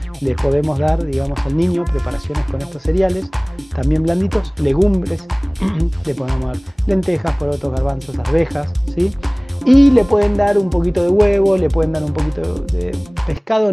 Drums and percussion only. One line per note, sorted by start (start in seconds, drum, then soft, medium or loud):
0.02 closed hi-hat soft
0.14 closed hi-hat medium
0.14 open hi-hat medium
0.27 closed hi-hat soft
0.27 high conga medium
0.39 kick loud
0.39 snare loud
0.39 clap loud
0.39 closed hi-hat medium
0.51 closed hi-hat soft
0.64 closed hi-hat medium
0.64 open hi-hat medium
0.64 high conga medium
0.76 closed hi-hat soft
0.88 kick loud
0.88 closed hi-hat medium
1.01 closed hi-hat soft
1.01 high conga medium
1.13 closed hi-hat medium
1.13 open hi-hat loud
1.25 closed hi-hat soft
1.37 kick loud
1.37 snare loud
1.37 clap loud
1.37 closed hi-hat medium
1.37 high conga medium
1.50 closed hi-hat soft
1.62 closed hi-hat medium
1.62 open hi-hat loud
1.74 closed hi-hat soft
1.74 high conga medium
1.87 kick loud
1.87 closed hi-hat medium
1.87 open hi-hat medium
1.99 snare soft
1.99 closed hi-hat soft
2.11 closed hi-hat medium
2.11 open hi-hat loud
2.11 high conga medium
2.24 snare soft
2.24 closed hi-hat soft
2.36 kick loud
2.36 snare loud
2.36 clap loud
2.36 closed hi-hat medium
2.48 closed hi-hat soft
2.48 high conga medium
2.60 closed hi-hat medium
2.60 open hi-hat medium
2.73 closed hi-hat soft
2.84 kick loud
2.84 closed hi-hat medium
2.84 high conga medium
2.97 closed hi-hat soft
3.09 closed hi-hat medium
3.09 open hi-hat loud
3.22 closed hi-hat soft
3.22 high conga medium
3.34 kick loud
3.34 snare loud
3.34 clap loud
3.34 closed hi-hat medium
3.46 closed hi-hat soft
3.59 closed hi-hat medium
3.59 open hi-hat loud
3.59 high conga medium
3.71 closed hi-hat soft
3.83 kick loud
3.83 closed hi-hat medium
3.96 closed hi-hat soft
3.96 high conga medium
4.07 closed hi-hat medium
4.07 open hi-hat loud
4.20 closed hi-hat soft
4.33 kick loud
4.33 snare loud
4.33 clap loud
4.33 closed hi-hat medium
4.33 high conga medium
4.45 closed hi-hat soft
4.57 closed hi-hat medium
4.57 open hi-hat medium
4.69 closed hi-hat soft
4.69 high conga medium
4.82 kick loud
4.82 closed hi-hat medium
4.94 closed hi-hat soft
5.06 closed hi-hat medium
5.06 open hi-hat loud
5.06 high conga medium
5.19 closed hi-hat soft
5.31 kick loud
5.31 snare loud
5.31 clap loud
5.31 closed hi-hat medium
5.43 closed hi-hat soft
5.43 high conga medium
5.55 closed hi-hat medium
5.55 open hi-hat loud
5.68 closed hi-hat soft
5.80 kick loud
5.80 closed hi-hat medium
5.80 open hi-hat medium
5.80 high conga medium
5.92 snare soft
5.92 closed hi-hat soft
6.05 closed hi-hat medium
6.05 open hi-hat loud
6.17 snare soft
6.17 closed hi-hat soft
6.17 high conga medium
6.29 kick loud
6.29 snare loud
6.29 clap loud
6.29 closed hi-hat medium
6.42 closed hi-hat soft
6.54 closed hi-hat medium
6.54 open hi-hat medium
6.54 high conga medium
6.66 closed hi-hat soft
6.78 kick loud
6.78 closed hi-hat medium
6.91 closed hi-hat soft
6.91 high conga medium
7.03 closed hi-hat medium
7.03 open hi-hat loud
7.15 closed hi-hat soft
7.28 kick loud
7.28 snare loud
7.28 clap loud
7.28 closed hi-hat medium
7.28 high conga medium
7.40 closed hi-hat soft
7.52 closed hi-hat medium
7.52 open hi-hat loud
7.65 closed hi-hat soft
7.65 high conga medium
7.77 kick loud
7.77 closed hi-hat medium
7.77 high conga medium
7.89 closed hi-hat soft
8.01 closed hi-hat medium
8.01 open hi-hat loud
8.14 closed hi-hat soft
8.14 high conga medium
8.26 kick loud
8.26 snare loud
8.26 clap loud
8.26 closed hi-hat medium
8.38 closed hi-hat soft
8.51 closed hi-hat medium
8.51 open hi-hat medium
8.51 high conga medium
8.63 closed hi-hat soft
8.75 kick loud
8.75 closed hi-hat medium
8.88 closed hi-hat soft
8.88 high conga medium
9.00 closed hi-hat medium
9.00 open hi-hat loud
9.12 closed hi-hat soft
9.24 kick loud
9.24 snare loud
9.24 clap loud
9.24 closed hi-hat medium
9.24 high conga medium
9.37 closed hi-hat soft
9.49 closed hi-hat medium
9.49 open hi-hat medium
9.61 closed hi-hat soft
9.61 high conga medium
9.73 kick loud
9.73 closed hi-hat medium
9.73 open hi-hat medium
9.85 snare soft
9.85 closed hi-hat soft
9.97 closed hi-hat medium
9.97 open hi-hat loud
9.97 high conga medium
10.10 snare soft
10.10 closed hi-hat soft
10.23 kick loud
10.23 snare loud
10.23 clap loud
10.23 closed hi-hat medium
10.35 closed hi-hat soft
10.35 high conga medium
10.47 closed hi-hat medium
10.47 open hi-hat medium
10.60 closed hi-hat soft
10.71 kick loud
10.71 closed hi-hat medium
10.71 high conga medium
10.84 closed hi-hat soft
10.96 closed hi-hat medium
10.96 open hi-hat loud
11.09 closed hi-hat soft
11.09 high conga medium
11.20 kick loud
11.20 snare loud
11.20 clap loud
11.20 closed hi-hat medium
11.33 closed hi-hat soft
11.46 closed hi-hat medium
11.46 open hi-hat medium
11.46 high conga medium
11.58 closed hi-hat soft
11.70 kick loud
11.70 closed hi-hat medium
11.83 closed hi-hat soft
11.83 high conga medium
11.95 closed hi-hat medium
11.95 open hi-hat medium
12.07 closed hi-hat soft
12.19 kick loud
12.19 snare loud
12.19 clap loud
12.19 closed hi-hat medium
12.19 high conga medium
12.32 closed hi-hat soft
12.44 closed hi-hat medium
12.44 open hi-hat medium
12.56 closed hi-hat soft
12.56 high conga medium
12.69 kick loud
12.69 closed hi-hat medium
12.81 closed hi-hat soft
12.93 closed hi-hat medium
12.93 open hi-hat loud
12.93 high conga medium
13.06 closed hi-hat soft
13.17 kick loud
13.17 snare loud
13.17 clap loud
13.17 closed hi-hat medium
13.30 closed hi-hat soft
13.30 high conga medium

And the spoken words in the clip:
Le podemos dar, digamos, al niño preparaciones con estos cereales, también blanditos, legumbres, le podemos dar lentejas, porotos, garbanzos, arvejas, ¿sí? Y le pueden dar un poquito de huevo, le pueden dar un poquito de pescado,